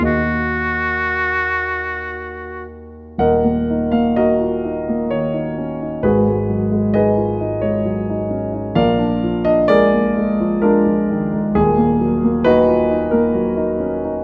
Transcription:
X:1
M:3/4
L:1/16
Q:1/4=65
K:Ebm
V:1 name="Oboe"
G8- G2 z2 | z12 | z12 | z12 |
z12 |]
V:2 name="Grand piano"
e8 z4 | [Beg]3 f [GBe]4 d4 | [GAc]4 [Ace]3 d3 z2 | [B=df]3 e [ABd]4 [=DFB]4 |
A4 [EGc]3 B3 z2 |]
V:3 name="Grand piano"
[E,,E,B,G]12 | [E,,,E,,] B, E B, E F E B, E, E D E | [A,,,A,,] A, G, A, E F E A, G, E D E | [B,,,B,,] =D F, D A, B, A, F, A, F, E, A, |
[E,,,E,,] B, G, B,2 F E B, G, E D E |]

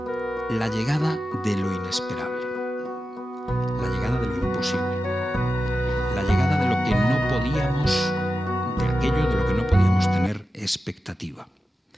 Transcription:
X:1
M:11/8
L:1/8
Q:1/4=96
K:B
V:1 name="Clarinet"
A2 B F2 A B4 z | z A2 B2 c B3 f2 | d2 c B2 z A3 f2 |]
V:2 name="Hammered dulcimer"
B, F B, F B, F B, F B, F B, | B, F B, F B, F B, B B, F B, | B, F B, F B, F B, B, B, F B, |]
V:3 name="String section"
z8 z3 | [D,B,a]8- [D,B,a]3- | [D,B,a]8- [D,B,a]3 |]
V:4 name="Upright bass" clef=bass
B,,,3 F,,3 B,,, z4 | B,,,3 F,,3 B,,,3 F,,2 | B,,,3 F,,3 B,,,3 F,,2 |]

